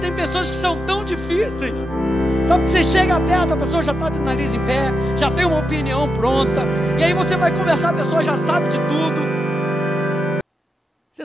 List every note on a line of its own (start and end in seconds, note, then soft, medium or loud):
0.00 1.84 C2 medium
0.00 1.84 C3 medium
0.00 1.83 E3 soft
0.00 1.83 C4 soft
0.00 1.83 G4 soft
0.00 0.71 C5 medium
1.88 6.21 C2 medium
1.88 6.21 C3 medium
1.88 6.21 E3 medium
1.88 6.21 G3 medium
1.88 3.49 C4 medium
1.88 3.50 E4 medium
1.88 3.49 A4 loud
3.54 3.99 G4 medium
4.08 5.39 C4 medium
4.08 5.39 E4 medium
4.08 5.39 G4 medium
5.43 5.66 B4 medium
5.70 6.16 A4 medium
6.25 10.41 D3 medium
6.25 10.41 F3 medium
6.25 10.41 G3 medium
6.25 10.41 B3 medium
6.25 7.84 F4 medium
6.25 7.84 G4 medium
6.25 7.84 B4 loud
7.88 8.34 C5 medium
8.42 10.41 G4 medium
8.42 10.41 B4 medium
8.42 10.41 D5 loud